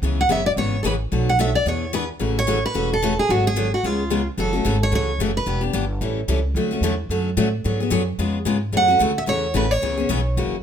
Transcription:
0.02 C#2 C#3 E3 B3 C#4 G#4
0.21 F#5
0.29 F#1 C#3 E3 B3 C#4 G#4 E5
0.46 D5
0.56 G#1 C#3 E3 B3 C#4 G#4 C#5
0.83 A1 C#3 E3 B3 C#4 G#4 A4 B4
1.12 B1 B2 F#3 A3 D4 F#4
1.29 F#5
1.39 B2 F#3 A3 D4 F#4 E5
1.55 D5
1.66 E2 E3 B3 D4 G#4 C#5
1.93 E3 B3 D4 G#4 B4
2.19 A1 C#3 E3 A3 C#4 F#4
2.39 C#5
2.47 C#3 E3 A3 C#4 F#4
2.66 B4
2.74 E1 C#3 E3 A3 C#4 F#4
2.93 A4
3.02 C#3 E3 A3 C#4 F#4
3.19 G#4
3.29 G#1 D3 F#3 B3 F#4 G#4
3.47 G#4
3.56 D3 F#3 B3 F#4 G#4
3.74 F#4
3.83 C#2 C#3 G#3 B3 F4 G#4
4.10 C#3 G#3 B3 F4 G#4
4.37 F#1 C#3 E3 A3 C#4 F#4 A4
4.53 A3 C#4 F#4
4.65 G#1 C#3 E3 A3 C#4 F#4
4.83 C#5
4.92 C#2 C#3 E3 A3 C#4 F#4 C#5
5.18 F#1 C#3 E3 A3 C#4 F#4
5.37 B4
5.46 E1 E3 B3 D4 G4
5.61 B3 D4 G4
5.73 G1 E3 B3 D4 G4
6.01 A1 E3 G3 C#4 E4 A4
6.28 C#2 E3 G3 C#4 E4 A4
6.54 D2 D3 F#3 A3 C#4 F#4
6.71 A3 C#4 F#4
6.81 E2 D3 F#3 A3 C#4 F#4
7.09 F#2 D3 F#3 A3 C#4 F#4
7.37 A2 D3 F#3 A3 C#4 F#4
7.64 G#2 D3 F#3 B3 F#4 G#4
7.80 B3 F#4 G#4
7.90 F#2 D3 F#3 B3 F#4 G#4
8.18 F2 C#3 G#3 B3 F4 G#4
8.45 G#2 C#3 G#3 B3 F4 G#4
8.72 F#2 C#3 E3 A3 C#4 F#4
8.77 F#5
8.88 A3 C#4 F#4
8.99 D2 C#3 E3 A3 C#4 F#4
9.18 E5
9.26 E2 C#3 E3 A3 C#4 F#4 C#5
9.54 A1 C#3 E3 A3 C#4 F#4 B4
9.71 C#5
9.82 C#2 C#3 E3 B3 C#4 G#4
9.98 B3 C#4 G#4
10.09 B1 C#3 E3 B3 C#4 G#4
10.37 F#1 C#3 E3 A#3 C#4 F#4

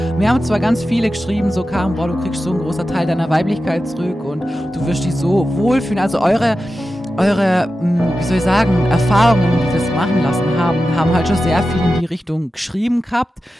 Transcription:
Already playing: E2 E3 F#3 B3 F#4 G#4 F#5
0.23 B2 E4
0.60 B3
0.99 G#4
1.37 B3 F#5
1.74 D#2 D#3
2.12 C4
2.50 G#4
2.88 C4 F#5
3.26 D#3 D#4
3.65 C4
4.02 G#4
4.41 C4 F#5
4.79 C#2 C#3
5.18 C#4
5.57 G#4
5.96 C#4 E5
6.37 A1 A2
6.78 C#4
7.18 A4
7.59 C#4 E5
7.97 B1 B2 F#3 B3 D4 F#4 D5
8.18 B3
8.37 B3 F#4
8.57 D5
8.75 F#4 F#5
8.95 D5
9.14 B3 F#4
9.33 D4
9.51 F#2 F#3
9.71 B3
9.90 B3 F#4
10.10 D5
10.27 F#4 F#5
10.48 D5
10.66 B3 F#4
10.87 D4
11.03 E1 E2 E3 G#3 F#4 G#4 F#5
11.25 B3
11.43 B3 G#4
11.62 F#5
11.81 G#4 G#5

